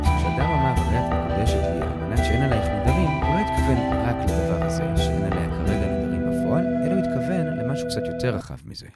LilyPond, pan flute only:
\new Staff \with { instrumentName = "Pan flute" } { \time 4/4 \key e \minor \tempo 4 = 86 g''16 g''16 e''8. d''8 d''16 g'16 b'16 r8 e''8 d''8 | g''16 g''16 e''8. d''8. b'4. r8 | b'1 | }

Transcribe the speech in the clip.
כשאדם אמר הרי את מקודשת לי על מנת שאין עלייך נדרים, הוא לא התכוון רק לדבר הזה, שאין עליה כרגע נדרים בפועל, אלא הוא התכוון למשהו קצת יותר רחב מזה.